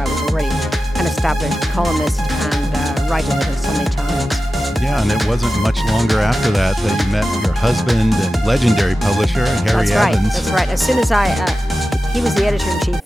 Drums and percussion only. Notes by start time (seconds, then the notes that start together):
0.06 open hi-hat
0.17 closed hi-hat, shaker
0.28 kick, closed hi-hat, shaker
0.39 closed hi-hat, shaker
0.51 open hi-hat, mid tom
0.62 closed hi-hat, shaker
0.73 kick, clap, closed hi-hat, shaker
0.84 closed hi-hat, shaker
0.95 open hi-hat, mid tom
1.06 closed hi-hat, shaker
1.18 kick, closed hi-hat, shaker
1.29 closed hi-hat, shaker
1.40 open hi-hat
1.51 mid tom, shaker
1.62 kick, clap, closed hi-hat, shaker
1.74 closed hi-hat, shaker
1.85 open hi-hat
1.96 closed hi-hat, shaker
2.07 kick, closed hi-hat, shaker
2.19 closed hi-hat, mid tom, shaker
2.30 clap, open hi-hat
2.41 closed hi-hat, shaker
2.52 kick, clap, closed hi-hat, shaker
2.63 closed hi-hat, mid tom, shaker
2.75 open hi-hat, mid tom
2.86 closed hi-hat, shaker
2.97 kick, closed hi-hat, shaker
3.08 closed hi-hat, shaker
3.19 open hi-hat
3.30 mid tom, shaker
3.41 kick, clap, closed hi-hat, shaker
3.53 closed hi-hat, shaker
3.64 open hi-hat
3.75 closed hi-hat, shaker
3.86 kick, closed hi-hat, shaker
3.97 closed hi-hat, shaker
4.09 open hi-hat, mid tom
4.20 closed hi-hat, shaker
4.31 kick, clap, closed hi-hat, shaker
4.42 closed hi-hat, shaker
4.53 open hi-hat, mid tom
4.65 shaker
4.76 kick, closed hi-hat, shaker
4.87 closed hi-hat, shaker
4.98 open hi-hat
5.09 mid tom, shaker
5.21 kick, clap, closed hi-hat, shaker
5.32 closed hi-hat, shaker
5.43 open hi-hat
5.54 closed hi-hat, shaker
5.65 kick, closed hi-hat, shaker
5.77 closed hi-hat, mid tom, shaker
5.88 clap, open hi-hat
5.99 closed hi-hat, shaker
6.10 kick, clap, closed hi-hat, shaker
6.21 closed hi-hat, mid tom, shaker
6.33 clap, open hi-hat, mid tom
6.44 clap, shaker
6.55 kick, closed hi-hat, crash, shaker
6.66 closed hi-hat, shaker
6.77 open hi-hat
6.89 closed hi-hat, mid tom, shaker
7.00 kick, clap, closed hi-hat, shaker
7.11 closed hi-hat, shaker
7.22 open hi-hat
7.33 closed hi-hat, shaker
7.44 kick, closed hi-hat, shaker
7.56 closed hi-hat, shaker
7.67 open hi-hat, mid tom
7.78 closed hi-hat, shaker
7.89 kick, clap, closed hi-hat, shaker
8.00 closed hi-hat, shaker
8.12 open hi-hat, mid tom
8.23 closed hi-hat, shaker
8.34 kick, closed hi-hat, shaker
8.45 closed hi-hat, shaker
8.56 open hi-hat
8.68 closed hi-hat, mid tom, shaker
8.79 kick, clap, closed hi-hat, shaker
8.90 closed hi-hat, shaker
9.01 open hi-hat
9.13 closed hi-hat, shaker
9.24 kick, closed hi-hat, shaker
9.35 closed hi-hat, mid tom, shaker
9.46 clap, open hi-hat
9.57 shaker
9.68 kick, clap, closed hi-hat, shaker
9.80 closed hi-hat, mid tom, shaker
9.91 open hi-hat, mid tom
10.02 closed hi-hat, shaker
10.13 kick, closed hi-hat, shaker
10.24 closed hi-hat, shaker
10.36 open hi-hat
10.47 closed hi-hat, mid tom, shaker
10.58 kick, clap, closed hi-hat, shaker
10.69 closed hi-hat, shaker
10.80 open hi-hat
10.92 closed hi-hat, shaker
11.03 kick, closed hi-hat, shaker
11.14 closed hi-hat, shaker
11.25 open hi-hat, mid tom
11.36 closed hi-hat, shaker
11.47 kick, clap, closed hi-hat, shaker
11.59 closed hi-hat, shaker
11.70 open hi-hat, mid tom
11.81 closed hi-hat, shaker
11.92 kick, closed hi-hat, shaker
12.04 closed hi-hat, shaker
12.15 open hi-hat
12.26 closed hi-hat, mid tom, shaker
12.37 kick, clap, closed hi-hat, shaker
12.48 closed hi-hat, shaker
12.60 open hi-hat
12.71 closed hi-hat, shaker
12.82 kick, closed hi-hat, shaker
12.93 closed hi-hat, mid tom, shaker